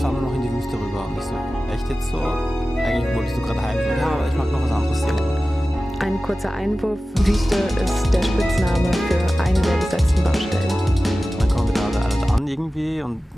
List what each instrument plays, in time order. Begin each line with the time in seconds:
Already playing: tine electric piano C#4 D4 E4 F#4 A4
0.08 sub bass F#1, tine electric piano A#3 C#4 F4 F#4, string section G#4 F5 A#5
0.13 tine electric piano G#4
1.15 tine electric piano A#3 C#4 F4 F#4 G#4
1.33 tine electric piano A#3 C#4 F4 F#4 G#4
1.50 sub bass E1, tine electric piano B3 D#4 E4 F#4, string section F#5 D#6
1.54 tine electric piano G#4
2.20 tine electric piano B3 D#4 E4 F#4
2.25 tine electric piano G#4
2.76 flute E5
2.91 sub bass B1, tine electric piano B3 C#4 D#4 F#4, string section C#5 A#5 D#6
2.95 tine electric piano A#4
3.03 flute C#5
3.73 flute C#5
3.89 tine electric piano B3 C#4 D#4 F#4 A#4
4.16 sub bass D2, string section F#5 E6
4.32 tine electric piano C#4 D4 E4 F#4
4.36 tine electric piano A4
5.02 tine electric piano C#4 D4 E4 F#4
5.07 tine electric piano A4
5.73 sub bass F#1, tine electric piano A#3 C#4 F4 F#4, string section G#4 F5 A#5
5.78 tine electric piano G#4
7.14 sub bass E1, tine electric piano F#3 B3 D#4 E4, string section G#4 F#5 D#6, kick, closed hi-hat, crash, tambourine
7.19 tine electric piano G#4
7.26 closed hi-hat, tambourine
7.34 closed hi-hat, tambourine
7.44 closed hi-hat
7.52 snare, closed hi-hat, tambourine
7.69 sub bass G#1, closed hi-hat
7.79 tambourine
7.85 tine electric piano F#3 B3 D#4 E4, closed hi-hat, tambourine
7.90 tine electric piano G#4
7.96 tambourine
8.05 kick, closed hi-hat
8.14 closed hi-hat, tambourine
8.22 snare, closed hi-hat, tambourine
8.40 sub bass E1, flute E5, closed hi-hat
8.49 closed hi-hat, tambourine
8.55 sub bass B1, tine electric piano F#3 B3 C#4 D#4, string section C#5 A#5, kick, closed hi-hat, tambourine
8.60 tine electric piano A#4
8.67 closed hi-hat, tambourine
8.75 kick, closed hi-hat, tambourine
8.85 closed hi-hat
8.93 flute G#4, snare, closed hi-hat, tambourine
9.11 sub bass D#2, closed hi-hat
9.20 tambourine
9.28 closed hi-hat, tambourine
9.38 tambourine
9.46 kick, closed hi-hat
9.54 tine electric piano F#3 B3 C#4 D#4 A#4, closed hi-hat, tambourine
9.63 flute G#4, snare, closed hi-hat, tambourine
9.81 string section F#5 E6, closed hi-hat
9.90 closed hi-hat, tambourine
9.96 sub bass D2, tine electric piano F#3 C#4 D4 E4, kick, closed hi-hat, tambourine
10.01 tine electric piano A4
10.08 closed hi-hat, tambourine
10.17 closed hi-hat, tambourine
10.26 closed hi-hat
10.34 snare, closed hi-hat, tambourine
10.52 sub bass F#2, closed hi-hat
10.61 tambourine
10.67 tine electric piano F#3 C#4 D4 E4, closed hi-hat, tambourine
10.72 tine electric piano A4
10.79 tambourine
10.87 kick, closed hi-hat
10.96 closed hi-hat, tambourine
11.05 snare, closed hi-hat, tambourine
11.23 closed hi-hat
11.32 closed hi-hat, tambourine
11.38 sub bass F#1, tine electric piano G#3 C#4 F4 F#4, string section G#4 F5 A#5, kick, closed hi-hat, tambourine
11.42 tine electric piano A#4
11.50 closed hi-hat, tambourine
11.58 kick, closed hi-hat, tambourine
11.67 closed hi-hat
11.75 snare, closed hi-hat, tambourine
11.93 sub bass A#1, closed hi-hat
12.02 tambourine
12.11 closed hi-hat, tambourine
12.20 tambourine
12.28 sub bass F#1, kick, closed hi-hat